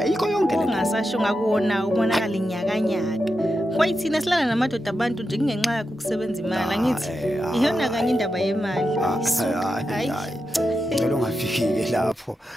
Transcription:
Already playing: G#2 E3 A4 B4 F#5 G#5
0.42 B3 G#5
0.47 B4
0.77 A5
0.82 G#3 D5
1.18 D5 B5
1.52 A2 D5
1.56 F#4
1.90 F#3 C#5
1.96 E4
2.28 A3
2.62 F#3 D5
2.67 F#4
2.83 E4 C#5
3.02 A2
3.20 D5
3.24 F#4
3.38 E3 G4 E5
3.57 G4 E5
3.74 D2 F#4 D5
4.13 A2
4.50 D3
4.89 F#3
5.29 D3
6.05 D2 F#4 D5
6.44 A2 E4 C#5
6.83 D3
7.22 F#3 F#4 D5
7.60 A2 A4 E5
8.00 A4 F#5
8.36 G2
8.40 G4 D5
8.72 D3
8.76 A4 F#5
8.96 A#4 G5
9.08 A#3
9.45 D4
9.81 D3
10.55 E2 A4 E5
10.92 B2 C#5
10.96 E4
11.27 E3
11.61 A3 D5
11.66 F#4
11.97 B2 E5
12.03 A4

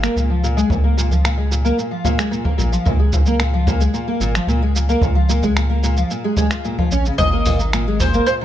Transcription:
0.03 A#3, finger snap, shaker
0.16 C#2 A#2, shaker
0.30 F3
0.44 A#2, shaker
0.57 G#3, shaker
0.70 C#2 A#2, kick, shaker
0.84 A#3
0.97 A#2, shaker
1.11 F3, kick, shaker
1.24 A#2, finger snap, shaker
1.38 G#3
1.51 A#2, shaker
1.65 A#3, shaker
1.78 A#2, shaker
1.91 F3
2.05 A#2, kick, shaker
2.18 G#3, finger snap, shaker
2.31 A#2, shaker
2.44 A#3, kick
2.58 A#1 A#2, shaker
2.72 F3, shaker
2.85 C#2 A#2, kick, shaker
2.99 G#3
3.13 A#2, kick, shaker
3.26 A#3, shaker
3.40 A#2, finger snap, shaker
3.54 F3
3.67 A#2, kick, shaker
3.80 G#3, shaker
3.94 A#2, shaker
4.08 A#3
4.20 G#1 A#2, shaker
4.35 F3, finger snap, shaker
4.47 C#2 A#2, shaker
4.62 G#3
4.76 A#2, shaker
4.89 A#3, shaker
5.02 C#2 A#2, kick, shaker
5.15 F3
5.29 A#2, shaker
5.43 G#3, kick, shaker
5.56 A#2, finger snap, shaker
5.70 A#3
5.83 A#2, shaker
5.97 F3, shaker
6.10 A#2, shaker
6.24 G#3
6.37 G#3, kick, shaker
6.51 F4, finger snap, shaker
6.65 A#2, shaker
6.78 F3, kick
6.91 A#1 C#4, shaker
7.05 C#3, shaker
7.18 G#1 A#2 D#5, kick, shaker
7.33 A#3
7.46 A#2, kick, open hi-hat, shaker
7.59 D#3, shaker
7.73 A#2, finger snap, shaker
7.88 G#3
8.00 A#2 C5, kick, open hi-hat, shaker
8.14 A#3, shaker
8.26 A#2 C5, shaker
8.41 D#3

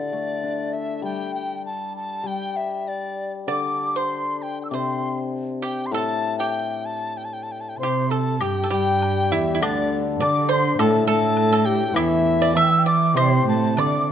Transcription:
Already playing: D3 D5
0.12 A3
0.44 D4
0.73 E5
1.02 G3 G5
1.34 G5
1.66 A5
1.96 A5
2.24 G3 G5
2.56 E5
2.88 D5
3.47 D3 D5 D6
3.96 C5 C6
4.42 G5
4.62 G5 E6
4.70 C3 C5 D6
4.75 C6
5.62 G4 G5
5.86 C6
5.91 A2 A4 A5
6.39 G4 G5
6.86 A5
7.17 G5
7.25 A5
7.33 G5
7.43 A5
7.52 G5
7.61 A5
7.69 G5
7.76 C3 C5 A5 C6
7.83 G4
8.09 A4 A5
8.40 G2 G4 G5, high woodblock
8.64 A4
8.70 G2 G3 G4 G5
9.02 low woodblock
9.31 E2 E4 E5
9.55 E4
9.61 D2 D3 D4 D5, high woodblock
10.20 D3 D5 D6, low woodblock
10.49 C5 C6
10.79 A2 A4 A5, high woodblock
11.07 A2 A4 A5
11.37 low woodblock
11.53 A4
11.65 G4 G5
11.88 G4
11.94 E2 E3 E4 E5, high woodblock
12.42 D5
12.54 E3 E5 E6, low woodblock
12.62 G5
12.71 E5
12.79 G5
12.86 D5 E5 D6
13.14 C3 C5 C6, high woodblock
13.46 A2 A5
13.77 D3 D5 D6, low woodblock

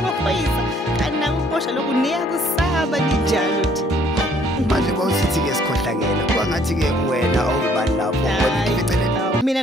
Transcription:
Already playing: F3 A#3 D#4 G#4 G#5
0.06 F3 A#3 D#4 G#4, muted clean electric guitar stroke, closed hi-hat
0.19 D#2 G#3 D#4 F4 A#4, open hi-hat
0.33 A1, muted clean electric guitar stroke, closed hi-hat
0.45 A#1 F3 G#3 A#3 D#4 F4 G#4 A#4, kick, closed hi-hat
0.60 closed hi-hat
0.71 muted clean electric guitar stroke, closed hi-hat
0.86 A#1 F3 G#3 A#3 D#4 F4 G#4 A#4, closed hi-hat
0.99 muted clean electric guitar stroke, kick, snare
1.13 F3 G#3 A#3 D#4 F4 G#4 A#4
1.25 C2, closed hi-hat
1.39 muted clean electric guitar stroke, closed hi-hat
1.51 F3 A#3 D#4 G#4, muted clean electric guitar stroke
1.66 muted clean electric guitar stroke
1.78 G#3 D#4 F4 A#4
1.93 F3 G#3 A#3 D#4 F4 G#4 A#4
2.06 muted clean electric guitar stroke
2.19 F3 A#3 D#4 G#4, muted clean electric guitar stroke
2.45 muted clean electric guitar stroke
2.58 D#2 D#3 G3 A#3 D4 D#4 G4 A#4, kick, crash
2.73 closed hi-hat
2.85 muted clean electric guitar stroke, closed hi-hat
2.98 D#3 G3 A#3 D4 D#4 G4 A#4 D5 G5, closed hi-hat
3.11 D#2, muted clean electric guitar stroke, kick, snare
3.24 D#3 G3 A#3 D4 G4 A#4, closed hi-hat
3.38 D#4 D5 G5, muted clean electric guitar stroke, closed hi-hat
3.52 muted clean electric guitar stroke, snare, closed hi-hat
3.64 muted clean electric guitar stroke, kick, closed hi-hat
3.78 muted clean electric guitar stroke, closed hi-hat
3.90 D#2 A#3 D4 G4 A#4, closed hi-hat
4.04 A#3 D4 G4 A#4, closed hi-hat
4.17 D#4 D5 G5, kick, snare
4.31 D2, muted clean electric guitar stroke
4.43 F1 A#3 D4 G4 A#4, open hi-hat
4.57 F#1, muted clean electric guitar stroke, closed hi-hat
4.69 G1 F3 G3 B3 D4 F4 G4 B4, kick, closed hi-hat
4.84 closed hi-hat
4.96 muted clean electric guitar stroke, closed hi-hat
5.09 G2 F3 G3 B3 D4 F4 G4 B4 F5, closed hi-hat
5.21 D2, muted clean electric guitar stroke, kick, snare
5.35 G3 D4 F4 B4
5.48 B3 G4 D5, muted clean electric guitar stroke, closed hi-hat
5.62 muted clean electric guitar stroke, closed hi-hat
5.75 muted clean electric guitar stroke, kick, closed hi-hat
5.89 muted clean electric guitar stroke, closed hi-hat
6.01 G1 F3 G3 B3 D4 F4 G4 B4, closed hi-hat
6.16 G3 D4 F4 B4, closed hi-hat
6.28 B3 G4 D5, muted clean electric guitar stroke, kick, snare
6.42 G1, muted clean electric guitar stroke
6.55 D#1, open hi-hat
6.69 E1, muted clean electric guitar stroke, closed hi-hat
6.81 F1 F3 A3 C4 D#4 F4 A4 C5, kick, closed hi-hat
6.96 closed hi-hat
7.08 muted clean electric guitar stroke, closed hi-hat
7.22 F2 F3 A3 C4 D#4 F4 A4 C5 D#5, closed hi-hat
7.34 C2, muted clean electric guitar stroke, kick, snare
7.48 F3 A3 C4 D#4 F4 A4 C5, closed hi-hat
7.61 C4 A4 D#5, muted clean electric guitar stroke, closed hi-hat
7.75 muted clean electric guitar stroke, closed hi-hat
7.87 muted clean electric guitar stroke, kick, closed hi-hat
8.01 muted clean electric guitar stroke
8.13 C2 A3 D#4 F4 C5, closed hi-hat
8.27 A3 D#4 F4 C5, closed hi-hat
8.39 C4 A4 D#5, kick, snare
8.54 A1, muted clean electric guitar stroke, closed hi-hat
8.66 A#1 F3 G#3 A#3 D4 F4 G#4 A#4 D5, open hi-hat
8.80 A1, muted clean electric guitar stroke, closed hi-hat
8.92 A#1 G#3 D4 F4 A#4, kick, closed hi-hat
9.19 muted clean electric guitar stroke, closed hi-hat
9.32 A#2 F3 G#3 A#3 D4 F4 G#4 A#4 D5, closed hi-hat

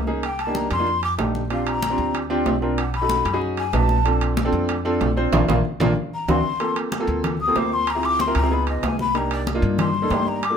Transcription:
Already playing: C2
0.07 A#3 C#4 D#4 G#4, high conga
0.23 G5, high conga, high timbale
0.39 A5, high conga, high timbale
0.47 A#3 D4 D#4 G4
0.55 A#5, high conga, low timbale
0.71 F2 C6, high conga, high timbale
0.79 A#3 D4 D#4 F4
0.87 high conga
1.03 D6, high conga, high timbale
1.18 A#1 A3 D4 D#4 G4, high conga, high timbale, low timbale
1.35 high conga
1.50 C4 D4 F4 G4 F5, high conga, high timbale
1.66 A#5, high conga, high timbale
1.82 high conga, high timbale, low timbale
1.90 C4 D4 F4 G4
1.98 D2, high conga
2.14 high conga, high timbale
2.30 C4 D4 F4 G4, high conga
2.46 B1, high conga, high timbale, low timbale
2.62 C4 D4 F4 A#4, high conga
2.78 F#5, high conga, high timbale
2.94 B5, high conga, high timbale
3.01 C#4 D#4 F#4 A4
3.09 high conga, low timbale
3.25 F#2, high conga, high timbale
3.33 C#4 D#4 F#4 G#4
3.41 high conga
3.57 G#5, high conga, high timbale
3.73 A#1 C#4 D#4 F#4 B4 A5, high conga, high timbale, low timbale
3.89 high conga
4.05 C4 D4 F4 A4, high conga, high timbale
4.21 high conga, high timbale
4.37 high conga, high timbale, low timbale
4.45 C4 D4 F4 A4
4.52 F2, high conga
4.69 high conga, high timbale
4.85 C4 D4 F4 A4, high conga
5.01 A#1, high conga, high timbale, low timbale
5.17 C4 D4 F4 C5, high conga
5.32 A#1 A#3 D4 F4, low conga, high timbale
5.48 A#1 A#3 D4 F4, low conga, high timbale
5.80 A#1 A#3 D4 F4, low conga, high timbale
6.14 A#5
6.28 D2 C4 D4 F#4 C6, low conga, high timbale
6.60 A#3 C4 F4 A4, high conga, high timbale
6.76 high conga, high timbale
6.92 high conga, high timbale, low timbale
7.00 A#3 C4 F4 A4
7.07 D2, high conga
7.24 high conga, low conga, high timbale
7.40 D#6, high conga
7.48 A#3 C4 F4 A4
7.55 D2 A#3 C4 F4 C5 D6, high conga, high timbale, low timbale
7.72 C6, high conga
7.87 A#5, high conga, high timbale
7.95 C4 E4 F4 G#4
8.03 D6, high conga, high timbale
8.19 C6, high conga, low timbale
8.27 C4 E4 F4 A#4
8.35 C#2 A#5, high conga, high timbale
8.43 C4 E4 F4 G#4
8.51 B3 D#4 F4 G#4 B5, high conga
8.67 D#5, high conga, high timbale
8.83 C2 G#5, high conga, high timbale, low timbale
8.99 B5, high conga
9.15 A#3 D4 D#4 G4 A#5, high conga, high timbale
9.31 D5, high conga, high timbale
9.47 high conga, high timbale, low timbale
9.55 A#3 D4 D#4 F4
9.62 G2, high conga
9.78 C6, high conga, low conga, high timbale
9.95 high conga
10.02 A#3 D4 D#4 A4
10.10 G2 A#3 D4 D#4 G4, high conga, high timbale, low timbale
10.27 A#5, high conga
10.42 D6, high conga, high timbale
10.50 A#3 D4 F4 A4

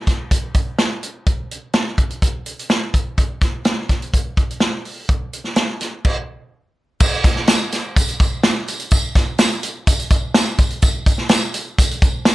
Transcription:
0.07 kick, snare, closed hi-hat
0.31 kick, closed hi-hat
0.54 kick, closed hi-hat
0.79 snare, closed hi-hat
1.03 closed hi-hat
1.26 kick, closed hi-hat
1.51 closed hi-hat
1.73 snare, closed hi-hat
1.98 kick, closed hi-hat
2.10 closed hi-hat
2.22 kick, closed hi-hat
2.46 closed hi-hat
2.59 closed hi-hat
2.70 snare, closed hi-hat
2.94 kick, closed hi-hat
3.18 kick, closed hi-hat
3.42 kick, snare, closed hi-hat
3.65 snare, closed hi-hat
3.89 kick, snare, closed hi-hat
4.02 closed hi-hat
4.14 kick, closed hi-hat
4.37 kick, closed hi-hat
4.51 closed hi-hat
4.60 snare, closed hi-hat
4.85 open hi-hat
5.09 kick, closed hi-hat
5.33 closed hi-hat
5.44 snare
5.56 snare, closed hi-hat
5.81 snare, closed hi-hat
6.05 kick, crash
7.00 kick, crash, tambourine
7.24 kick, snare, closed hi-hat, tambourine
7.36 snare
7.47 snare, closed hi-hat, tambourine
7.72 snare, closed hi-hat, tambourine
7.96 kick, closed hi-hat, tambourine
8.08 closed hi-hat
8.20 kick, closed hi-hat, tambourine
8.43 snare, closed hi-hat, tambourine
8.68 closed hi-hat, tambourine
8.80 closed hi-hat
8.91 kick, closed hi-hat, tambourine
9.15 kick, snare, closed hi-hat, tambourine
9.38 snare, closed hi-hat, tambourine
9.63 closed hi-hat, tambourine
9.87 kick, closed hi-hat, tambourine
9.99 closed hi-hat
10.10 kick, closed hi-hat, tambourine
10.34 snare, closed hi-hat, tambourine
10.59 kick, closed hi-hat, tambourine
10.70 closed hi-hat
10.82 kick, closed hi-hat, tambourine
11.06 kick, closed hi-hat, tambourine
11.18 snare
11.29 snare, closed hi-hat, tambourine
11.54 closed hi-hat, tambourine
11.79 kick, closed hi-hat, tambourine
11.91 closed hi-hat
12.02 kick, closed hi-hat, tambourine
12.25 snare, closed hi-hat, tambourine

